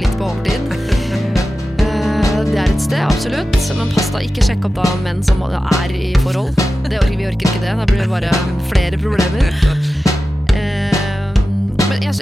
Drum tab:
CC |--------|--------|x-------|--------|
SD |oooooooo|oooooooo|--o---o-|--o---o-|
BD |o-o-o-o-|o-o-o-o-|o---o---|o---o---|

CC |--------|--------|--------|
SD |--o---o-|--o---o-|--o---o-|
BD |o---o---|o--oo---|o---o---|